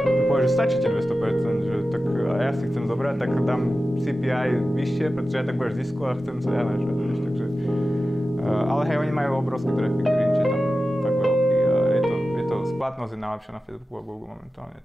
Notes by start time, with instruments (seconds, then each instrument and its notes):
0.03 tine electric piano C3 F3 A#3 D#4, clean electric guitar C5
0.07 tine electric piano G#4
0.86 clean electric guitar A#4
1.24 tine electric piano C3 F3 A#3 D#4
1.28 tine electric piano G4
1.34 tine electric piano G#4
2.03 tine electric piano C3 F3 A#3 D#4
2.07 tine electric piano G#4
3.25 tine electric piano C3 F3 A#3 D#4 G#4
4.44 tine electric piano C3 F3 A#3 D#4 G#4
6.44 tine electric piano C3 F3 A#3 D#4 G#4
7.64 tine electric piano C3 F3 A#3 D#4
7.68 tine electric piano G#4
8.44 tine electric piano C3 F3 A#3 D#4
8.49 tine electric piano F4
9.64 tine electric piano C3 F3 A#3 D#4 G#4
10.06 clean electric guitar D#5
10.25 tine electric piano C3 F3 A#3 D#4
10.29 tine electric piano G#4
10.45 clean electric guitar C#5
11.02 clean electric guitar C5
11.24 clean electric guitar C5
11.64 tine electric piano C3 F3 A#3 D#4
11.68 tine electric piano F#4
11.74 tine electric piano G#4
12.04 clean electric guitar A#4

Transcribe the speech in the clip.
tak mm. povie, že stačí ti 200%, že tak a ja si chcem zobrať, tak dám CPI vyššie, pretože ja tak budeš zisku a chcem sa ja nažrať, mm. takže ale hej, oni majú obrovský traffic reach, je tam tak veľký a je to, je to splatnosť je najlepšia na Facebooku a Google momentálne.